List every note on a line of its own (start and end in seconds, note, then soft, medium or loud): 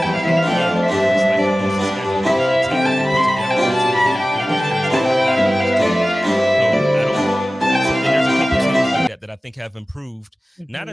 0.00 0.23 E2 soft
0.00 0.12 E2 soft
0.00 0.24 G3 soft
0.00 0.41 C4 soft
0.00 0.44 E4 soft
0.00 0.22 E4 soft
0.00 0.44 G4 soft
0.00 0.24 C5 soft
0.00 0.14 G5 medium
0.15 0.25 F5 medium
0.24 0.33 E2 soft
0.24 0.45 E2 soft
0.24 0.47 G3 soft
0.24 0.46 E4 soft
0.24 0.45 C5 soft
0.24 0.39 E5 medium
0.37 0.48 F5 medium
0.43 0.87 C4 soft
0.43 0.88 D4 soft
0.43 0.67 D4 soft
0.43 0.90 A4 soft
0.43 0.68 C5 soft
0.47 0.67 F2 soft
0.47 0.56 F2 soft
0.47 0.69 A3 soft
0.47 0.59 G5 medium
0.60 0.68 F5 soft
0.69 0.90 F2 soft
0.69 0.78 F2 soft
0.69 0.92 A3 soft
0.69 0.90 D4 soft
0.69 0.90 C5 soft
0.83 0.92 E5 soft
0.88 1.00 G2 soft
0.88 1.78 C4 soft
0.88 1.78 D4 soft
0.88 1.13 D4 soft
0.88 1.79 G4 soft
0.88 1.12 C5 soft
0.93 1.13 G2 soft
0.93 1.14 G3 soft
0.93 1.40 E5 medium
1.13 1.22 G2 soft
1.13 1.35 G2 soft
1.13 1.36 G3 soft
1.13 1.35 D4 soft
1.13 1.34 C5 soft
1.36 1.45 G2 soft
1.36 1.58 G2 soft
1.36 1.59 G3 soft
1.36 1.59 D4 soft
1.36 1.58 C5 soft
1.36 1.83 D5 soft
1.59 1.80 G2 soft
1.59 1.68 G2 soft
1.59 1.81 G3 soft
1.59 1.80 D4 soft
1.59 1.81 C5 soft
1.78 1.90 G2 soft
1.78 2.24 B3 soft
1.78 2.24 D4 soft
1.78 2.02 D4 soft
1.78 2.25 G4 soft
1.82 2.03 G2 soft
1.82 2.03 G3 soft
1.82 2.03 B4 soft
2.03 2.13 G2 soft
2.03 2.25 G2 soft
2.03 2.26 G3 soft
2.03 2.26 D4 soft
2.03 2.26 B4 soft
2.23 2.68 C3 medium
2.23 4.90 G3 soft
2.23 3.55 C4 soft
2.23 3.55 E4 soft
2.23 2.68 E4 soft
2.23 3.56 G4 soft
2.23 2.31 E5 medium
2.28 2.68 C3 soft
2.28 2.69 C5 soft
2.39 2.50 F5 medium
2.51 2.64 E5 medium
2.62 2.72 F5 medium
2.71 3.12 D3 soft
2.71 3.13 D3 medium
2.71 3.58 C4 soft
2.71 3.61 E5 soft
2.71 2.87 G5 medium
2.85 3.06 A5 medium
3.06 3.19 B5 medium
3.16 3.57 C3 soft
3.16 3.30 C6 medium
3.28 3.38 B5 medium
3.39 3.52 A5 medium
3.51 3.61 G5 medium
3.57 4.02 B2 medium
3.57 4.88 D4 soft
3.57 4.88 F4 soft
3.57 4.89 G4 soft
3.57 4.04 D5 soft
3.61 4.01 B2 soft
3.61 4.47 D4 soft
3.61 3.66 G5 medium
3.74 3.94 A5 medium
3.95 4.08 B5 medium
4.05 4.46 C3 medium
4.05 4.46 C3 soft
4.05 4.49 D5 soft
4.05 4.17 A5 medium
4.18 4.41 G5 medium
4.40 4.49 F5 medium
4.48 4.90 D3 medium
4.48 4.90 D3 soft
4.48 4.92 D4 soft
4.48 4.94 B4 soft
4.48 4.60 G5 medium
4.61 4.72 A5 medium
4.73 4.83 G5 medium
4.83 4.88 F5 medium
4.90 5.34 C3 medium
4.90 5.77 C4 soft
4.90 5.37 C4 soft
4.90 5.78 E4 soft
4.90 5.82 E4 soft
4.90 5.79 G4 soft
4.90 4.98 A5 medium
4.95 5.34 C3 soft
4.95 5.82 C5 soft
5.05 5.29 G5 medium
5.28 5.39 F5 medium
5.37 5.79 G2 medium
5.37 5.78 G2 soft
5.37 5.82 B3 medium
5.37 5.48 E5 medium
5.49 5.61 G5 medium
5.60 5.74 F5 medium
5.72 5.84 E5 medium
5.79 6.23 F2 medium
5.79 6.24 A3 soft
5.79 6.26 A3 soft
5.79 6.23 D4 soft
5.79 6.27 F4 soft
5.79 6.25 A4 soft
5.79 5.92 D5 medium
5.79 6.27 D5 soft
5.83 6.23 F2 soft
5.93 6.03 E5 medium
6.04 6.15 F5 medium
6.16 6.26 E5 medium
6.23 6.68 G2 medium
6.23 7.16 G3 soft
6.23 7.12 C4 soft
6.23 7.13 D4 soft
6.23 7.15 E4 soft
6.23 7.14 G4 soft
6.23 7.15 C5 soft
6.23 6.74 E5 medium
6.27 6.68 G2 soft
6.71 7.13 D2 medium
6.71 7.13 D2 soft
6.71 7.17 D5 medium
7.13 7.58 G2 medium
7.13 7.58 G2 soft
7.13 7.58 B3 soft
7.13 7.41 B3 soft
7.13 7.59 D4 soft
7.13 7.41 D4 soft
7.13 7.60 G4 soft
7.13 7.41 B4 soft
7.60 8.01 C2 soft
7.60 7.98 C2 soft
7.60 7.82 C4 soft
7.60 7.71 A5 medium
7.60 7.76 A5 medium
7.60 7.66 A5 medium
7.72 7.94 G5 soft
7.72 7.95 G5 medium
7.83 8.05 C4 soft
7.83 8.16 C4 soft
7.83 8.16 E4 soft
7.83 8.16 G4 soft
7.93 7.98 F5 soft
7.93 8.06 F5 soft
7.93 8.08 F5 medium
8.06 8.45 C2 soft
8.06 8.43 C2 soft
8.06 8.27 C4 soft
8.06 8.10 E5 soft
8.06 8.17 E5 soft
8.06 8.20 E5 medium
8.17 8.28 F5 soft
8.17 8.31 F5 medium
8.27 8.49 C4 soft
8.27 8.61 C4 soft
8.27 8.61 E4 soft
8.27 8.61 G4 soft
8.27 8.39 G5 soft
8.27 8.43 G5 medium
8.38 8.50 F5 soft
8.38 8.51 F5 soft
8.38 8.51 F5 medium
8.49 8.90 C2 soft
8.49 8.87 C2 soft
8.49 8.71 C4 soft
8.49 8.61 E5 soft
8.49 8.56 E5 medium
8.49 8.62 E5 soft
8.60 8.72 D5 soft
8.60 8.73 D5 soft
8.60 8.73 D5 medium
8.72 8.94 C4 soft
8.72 8.90 C4 soft
8.72 8.90 E4 soft
8.72 8.90 G4 soft
8.72 8.83 E5 soft
8.72 8.84 E5 soft
8.72 8.84 E5 medium
8.83 8.94 F5 soft
8.83 8.95 F5 soft
8.83 8.97 F5 medium
8.93 9.07 E2 soft
8.93 9.07 C4 soft
8.93 9.05 G5 medium
8.93 8.98 G5 medium
8.93 9.07 G5 medium
9.04 9.07 F5 soft